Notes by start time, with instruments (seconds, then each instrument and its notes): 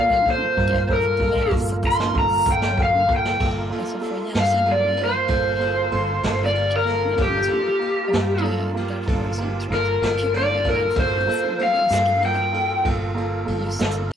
Already playing: grand piano A#3 F4 A4, tonewheel organ A#3 F4 A#4, electric slide guitar F5
0.10 kick
0.26 grand piano A#3 F4 A4, kick
0.31 electric slide guitar C5
0.57 fretless electric bass G2, grand piano A#3 F4 A#4, kick
0.73 kick
0.89 grand piano A#3 F4 A4, kick
0.93 electric slide guitar A#4
1.20 grand piano A#3 F4 A4, kick
1.36 kick
1.51 fretless electric bass G1, grand piano A#3 F4 A4, kick
1.83 grand piano A#3 F4 A4, kick
1.87 electric slide guitar C6
2.00 snare
2.13 fretless electric bass G1, grand piano A#3 F4 A4, kick
2.19 electric slide guitar A#5
2.46 fretless electric bass G1, grand piano A#3 F4 A4, kick
2.52 electric slide guitar G5
2.62 snare
2.77 grand piano A#3 F4 A4, kick
2.83 electric slide guitar F5
3.08 grand piano A#3 F4 A4, kick
3.16 electric slide guitar G5
3.25 snare
3.39 fretless electric bass G1, grand piano A#3 F4 A4, tonewheel organ A#3 F4 A#4, kick, crash
3.70 grand piano A#3 F4 A4, ride
4.01 grand piano A#3 F4 A4, ride
4.33 fretless electric bass G2, grand piano A#3 F4 A4, snare, ride
4.40 electric slide guitar F5
4.65 grand piano A#3 F4 A4, ride
4.72 electric slide guitar D5
4.97 grand piano A#3 F4 C5, ride
5.04 electric slide guitar C5
5.28 fretless electric bass G1, grand piano A#3 F4 A4, kick, ride
5.59 grand piano A#3 F4 A4, ride
5.91 fretless electric bass G1, grand piano A#3 F4 A4, ride
6.23 fretless electric bass G1, grand piano A#3 F4 A4, snare, ride
6.46 electric slide guitar D5
6.53 grand piano A#3 F4 G4, ride
6.76 electric slide guitar A#4
6.85 grand piano A#3 F4 A4, snare, ride
7.16 fretless electric bass G1, grand piano A#3 F4 A4, tonewheel organ F4 A#4 A5, kick, ride
7.22 electric slide guitar G4
7.48 grand piano A#3 F4 A4, ride
7.79 grand piano A#3 F4 G4, ride
8.10 fretless electric bass G2, grand piano A#3 F4 A#4, snare, ride
8.43 grand piano A#3 F4 A4, ride
8.74 grand piano A#3 F4 G4, ride
9.06 fretless electric bass G1, grand piano A#3 F4 A4, kick, ride
9.38 grand piano A#3 F4 G4, ride
9.70 fretless electric bass G1, grand piano A#3 F4 A4, electric slide guitar A#4, snare, ride
10.02 fretless electric bass G1, grand piano A#3 F4 A4, snare, ride
10.33 grand piano A#3 F4 A4, electric slide guitar D5, ride
10.64 grand piano A#3 F4 A4, kick, ride
10.69 electric slide guitar A#4
10.95 fretless electric bass G1, grand piano A#3 F4 A4, tonewheel organ F#4 A4 A#4, kick, ride
10.99 electric slide guitar C5
11.25 grand piano A#3 F4 A4, tonewheel organ F4 A4 A#4, ride
11.58 grand piano A#3 F4 A4, ride
11.63 electric slide guitar F5
11.90 fretless electric bass G2, grand piano A#3 F4 A4, snare, ride
12.21 grand piano A#3 F4 A#4, ride
12.25 electric slide guitar G5
12.52 grand piano A#3 F4 A4, ride
12.83 fretless electric bass G1, grand piano A#3 F4 A4, kick, ride
13.15 grand piano A#3 F4 A4, ride
13.45 fretless electric bass G1, grand piano A#3 F4 A4, ride
13.79 fretless electric bass G1, grand piano A#3 F4 A4, snare, ride